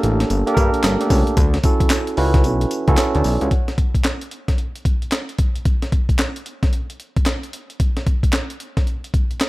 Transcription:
Already playing: tine electric piano A#3 D4 G4 A4 A#4
0.03 analog synth bass A1, closed hi-hat
0.20 snare, closed hi-hat
0.30 analog synth bass G1, closed hi-hat, tambourine
0.47 tine electric piano A#3 D4 G4 A4, closed hi-hat
0.54 analog synth bass G2, tine electric piano A#4, kick, closed hi-hat, tambourine
0.74 closed hi-hat
0.84 analog synth bass G1, snare, clap, closed hi-hat, tambourine
1.00 tine electric piano A3 D4 G4 A4, closed hi-hat
1.07 analog synth bass C#2, tine electric piano A#3, kick, open hi-hat, tambourine
1.27 closed hi-hat
1.37 analog synth bass D2, kick, closed hi-hat, tambourine
1.54 snare, closed hi-hat
1.63 tine electric piano C#4 E4 F#4 A4, kick, closed hi-hat, tambourine
1.80 analog synth bass C#2, kick, closed hi-hat
1.90 snare, clap, closed hi-hat, tambourine
2.07 closed hi-hat
2.17 analog synth bass C#2, tine electric piano C#4 E4 F#4 B4, open hi-hat
2.34 kick, snare, closed hi-hat
2.44 analog synth bass B1, closed hi-hat, tambourine
2.61 closed hi-hat
2.71 closed hi-hat, tambourine
2.88 analog synth bass C#2, tine electric piano C#4 E4 F#4 A4, kick, closed hi-hat
2.97 tine electric piano F#4 C#5, snare, clap, closed hi-hat, tambourine
3.15 analog synth bass D2, tine electric piano A4 D5, closed hi-hat
3.24 analog synth bass B1, open hi-hat, tambourine
3.41 analog synth bass C#2, tine electric piano C#5 F#5, closed hi-hat
3.51 kick, closed hi-hat
3.68 snare, closed hi-hat
3.78 kick, closed hi-hat
3.95 kick, closed hi-hat
4.05 snare, clap, closed hi-hat
4.21 closed hi-hat
4.31 closed hi-hat
4.48 kick, snare, closed hi-hat
4.58 closed hi-hat
4.76 closed hi-hat
4.85 kick, closed hi-hat
5.02 closed hi-hat
5.12 snare, clap, closed hi-hat
5.29 closed hi-hat
5.38 kick, closed hi-hat
5.56 closed hi-hat
5.65 kick, closed hi-hat
5.82 snare, closed hi-hat
5.92 kick, closed hi-hat
6.09 kick, closed hi-hat
6.19 snare, clap, closed hi-hat
6.36 closed hi-hat
6.46 closed hi-hat
6.63 kick, snare, closed hi-hat
6.73 closed hi-hat
6.90 closed hi-hat
7.00 closed hi-hat
7.16 kick, closed hi-hat
7.26 snare, clap, closed hi-hat
7.43 closed hi-hat
7.53 closed hi-hat
7.70 closed hi-hat
7.80 kick, closed hi-hat
7.97 snare, closed hi-hat
8.07 kick, closed hi-hat
8.23 kick, closed hi-hat
8.33 snare, clap, closed hi-hat
8.50 closed hi-hat
8.60 closed hi-hat
8.77 kick, snare, closed hi-hat
8.87 closed hi-hat
9.04 closed hi-hat
9.14 kick, closed hi-hat
9.31 closed hi-hat
9.41 snare, clap, closed hi-hat

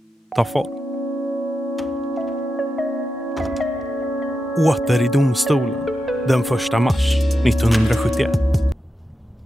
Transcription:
0.32 glass harmonica B3 C#4 E4 C#5, synth pluck F#5
2.17 synth pluck E5
2.59 synth pluck C#5
2.78 synth pluck D#5
3.40 synth pluck E5
3.60 glass harmonica A4, synth pluck D#5
5.46 synth pluck C#5
5.87 synth pluck A4
6.08 synth pluck B4
6.90 808-style bass C#2, glass harmonica B3 D#4 E4 C#5, kick, closed hi-hat, crash
7.10 closed hi-hat
7.21 closed hi-hat
7.31 closed hi-hat
7.52 closed hi-hat
7.58 closed hi-hat
7.65 closed hi-hat
7.72 clap, closed hi-hat
7.93 closed hi-hat
8.13 closed hi-hat
8.34 808-style bass C#2, kick, closed hi-hat
8.54 808-style bass C#2, kick, closed hi-hat

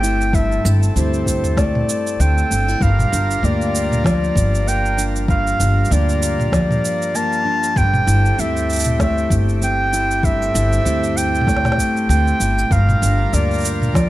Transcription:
Already playing: upright bass G1, steel-string acoustic guitar G2 A3 C4 G4, accordion A3 C4 G4, clarinet G5
0.03 steel-string acoustic guitar E4, shaker
0.21 shaker
0.33 steel-string acoustic guitar G2, accordion A4, clarinet E5, kick, shaker
0.52 shaker
0.65 upright bass G1, steel-string acoustic guitar E4, shaker
0.83 shaker
0.96 upright bass D2, steel-string acoustic guitar C4 E4 G4, clarinet C5, shaker
1.14 shaker
1.26 kick, shaker
1.44 mid tom, shaker
1.57 steel-string acoustic guitar A3, clarinet D5, kick, snare, shaker
1.75 mid tom
1.89 shaker
2.07 shaker
2.20 upright bass D2, steel-string acoustic guitar C4, clarinet G5, shaker
2.38 shaker
2.50 upright bass G1, steel-string acoustic guitar D4, shaker
2.68 steel-string acoustic guitar E4, shaker
2.81 upright bass G1, steel-string acoustic guitar G2, accordion G3 F4 A#4, clarinet F5, kick, shaker
2.99 mid tom, shaker
3.12 upright bass G1, steel-string acoustic guitar D4, shaker
3.31 shaker
3.43 upright bass D2, steel-string acoustic guitar A#3 D4 G4, clarinet D5, shaker
3.62 shaker
3.75 shaker
3.92 mid tom, shaker
4.04 steel-string acoustic guitar F3, clarinet D5, kick, snare, shaker
4.24 shaker
4.35 upright bass G1, kick, shaker
4.55 shaker
4.66 steel-string acoustic guitar A#3, clarinet G5, shaker
4.86 shaker
4.97 steel-string acoustic guitar D4, shaker
5.16 shaker
5.28 steel-string acoustic guitar G2, accordion F4, clarinet F5, kick, shaker
5.47 shaker
5.60 upright bass G1, steel-string acoustic guitar D4, shaker
5.85 shaker
5.90 upright bass D2, steel-string acoustic guitar A#3 D4 G4, clarinet D5, shaker
6.09 shaker
6.23 shaker
6.40 mid tom, shaker
6.52 steel-string acoustic guitar F3, clarinet D5, kick, snare, shaker
6.71 mid tom, shaker
6.85 shaker
7.02 shaker
7.15 steel-string acoustic guitar A#3, clarinet A5, shaker
7.33 shaker
7.45 steel-string acoustic guitar D4
7.63 shaker
7.76 upright bass G1, steel-string acoustic guitar G2, accordion A3 C4 G4, clarinet G5, kick, shaker
7.94 mid tom, shaker
8.06 upright bass G1, steel-string acoustic guitar E4, shaker
8.25 shaker
8.38 upright bass D2, steel-string acoustic guitar C4 E4 G4, clarinet E5, shaker
8.57 shaker
8.70 shaker
8.73 shaker
8.76 shaker
8.79 shaker
8.84 mid tom, shaker
8.99 steel-string acoustic guitar A3, clarinet E5, kick, snare, shaker
9.18 shaker
9.30 upright bass G1, kick, shaker
9.49 shaker
9.61 steel-string acoustic guitar C4, clarinet G5, shaker
9.93 steel-string acoustic guitar E4, shaker
10.11 shaker
10.23 steel-string acoustic guitar G2, clarinet E5, kick, shaker
10.42 shaker
10.54 upright bass G1, steel-string acoustic guitar E4, shaker
10.73 shaker
10.85 upright bass D2, steel-string acoustic guitar C4 E4 G4, shaker
11.04 shaker
11.17 clarinet G5, shaker
11.35 shaker
11.41 mid tom
11.47 steel-string acoustic guitar A3, kick, snare, shaker
11.56 snare
11.65 snare, mid tom, shaker
11.72 snare
11.78 kick, shaker
11.97 shaker
12.09 upright bass D2, steel-string acoustic guitar C4, clarinet G5, shaker
12.28 shaker
12.40 upright bass G1, steel-string acoustic guitar E4, shaker
12.58 shaker
12.71 upright bass G1, steel-string acoustic guitar G2, accordion G3 F4 A#4, clarinet F5, kick, shaker
12.89 mid tom, shaker
13.01 upright bass G1, steel-string acoustic guitar D4, shaker
13.32 upright bass D2, steel-string acoustic guitar A#3 D4 G4, clarinet D5, shaker
13.51 shaker
13.54 shaker
13.58 shaker
13.60 shaker
13.63 shaker
13.65 shaker
13.82 mid tom, shaker
13.94 steel-string acoustic guitar F3, clarinet D5, kick, snare, shaker

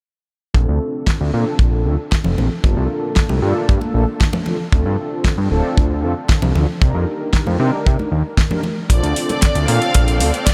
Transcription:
0.54 analog synth bass A#1, analog polysynth C4 D4 F4 A4, kick
0.69 analog synth bass D2
1.07 kick, snare
1.21 analog synth bass D2
1.33 analog synth bass A#2, analog polysynth C4 D4 F4 A4
1.59 analog synth bass A#1, kick
1.85 analog synth bass D2, analog polysynth C4 D4 F4 A4
2.12 kick, snare
2.24 analog synth bass F1, low conga
2.37 analog synth bass A#1, analog polysynth C4 D4 F4 A4, low conga
2.63 analog synth bass G1, analog polysynth A#3 D4 F4 A4, kick
2.77 analog synth bass C2
3.16 kick, snare
3.29 analog synth bass C2, high conga
3.42 analog synth bass G2, analog polysynth A#3 D4 F4 A4
3.69 analog synth bass G2, kick
3.81 high conga
3.94 analog synth bass A#1, analog polysynth A#3 D4 F4 A4
4.21 kick, snare
4.33 high conga, low conga
4.46 analog polysynth C4 D4 F4 A4, high conga, low conga
4.72 analog synth bass D2, analog polysynth C4 D4 F4 A4, kick
4.86 analog synth bass G2
5.25 kick, snare
5.38 analog synth bass G2
5.50 analog synth bass D1, analog polysynth C4 D4 F4 A4
5.77 analog synth bass D2, kick
6.02 analog synth bass F2, analog polysynth C4 D4 F4 A4
6.29 kick, snare
6.42 analog synth bass C2, low conga
6.55 analog synth bass D2, analog polysynth C4 D4 F4 A4, low conga
6.80 analog synth bass C2, analog polysynth D4 D#4 G4 A#4, kick
6.95 analog synth bass F2
7.33 kick, snare
7.47 analog synth bass F2, high conga
7.59 analog synth bass C3, analog polysynth D4 D#4 G4 A#4
7.86 analog synth bass C3, kick
7.99 high conga
8.12 analog synth bass D#2
8.37 kick, snare
8.51 analog polysynth D4 D#4 G4 A#4, high conga, low conga
8.63 high conga, low conga
8.90 analog synth bass A#1, analog polysynth C4 D4 F4 A4, string section C4 D5, violin section D5, kick, closed hi-hat, muted conga
9.03 analog synth bass D2, closed hi-hat
9.16 open hi-hat
9.29 violin section D5, closed hi-hat, muted conga
9.42 kick, snare, closed hi-hat
9.55 analog synth bass D2, closed hi-hat, muted conga
9.68 analog synth bass A#2, analog polysynth C4 D4 F4 A4, violin section F5, open hi-hat
9.82 closed hi-hat
9.94 analog synth bass A#1, kick, closed hi-hat, muted conga
10.08 closed hi-hat
10.20 analog synth bass D2, analog polysynth C4 D4 F4 A4, open hi-hat, muted conga
10.34 closed hi-hat
10.46 violin section D5, kick, snare, closed hi-hat

